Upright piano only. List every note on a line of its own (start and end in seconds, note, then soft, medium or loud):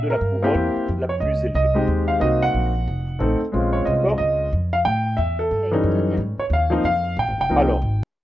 0.10 0.72 A#4 medium
0.43 0.86 A#3 medium
0.43 0.86 C4 medium
0.43 0.86 E4 medium
0.43 0.86 G4 medium
1.09 1.14 C#5 medium
1.20 1.52 D#5 medium
1.55 1.86 D#5 medium
1.74 2.18 G#3 medium
1.74 2.18 C4 soft
1.74 2.18 D#4 medium
1.74 2.19 G4 medium
2.08 2.20 F5 medium
2.20 2.70 A#3 medium
2.20 2.70 C4 medium
2.20 2.71 D#4 medium
2.20 2.71 F#4 medium
2.20 2.43 D#5 loud
2.43 3.37 F#5 loud
3.19 3.38 A3 medium
3.19 3.39 C4 medium
3.19 3.39 D#4 medium
3.19 3.39 A4 medium
3.52 4.45 G#3 medium
3.52 4.45 C4 medium
3.52 4.45 C#4 medium
3.52 4.46 F4 medium
3.73 3.85 C#5 medium
3.85 4.16 D#5 medium
4.18 4.49 D#5 medium
4.73 4.78 F5 medium
4.85 5.19 G5 loud
5.17 5.37 E5 medium
5.39 6.01 A4 medium
5.72 6.15 E3 medium
5.72 6.15 G3 medium
5.72 6.16 C#4 medium
5.72 6.16 D#4 medium
6.40 6.45 C#5 medium
6.53 6.83 F5 medium
6.70 6.82 F3 medium
6.70 6.82 A#3 medium
6.70 6.83 C4 medium
6.70 6.83 D#4 medium
6.85 7.15 F5 loud
7.19 7.40 G5 medium
7.41 8.04 G5 medium
7.50 7.69 F3 medium
7.50 7.69 A#3 medium
7.50 7.69 C4 medium
7.50 7.70 D#4 medium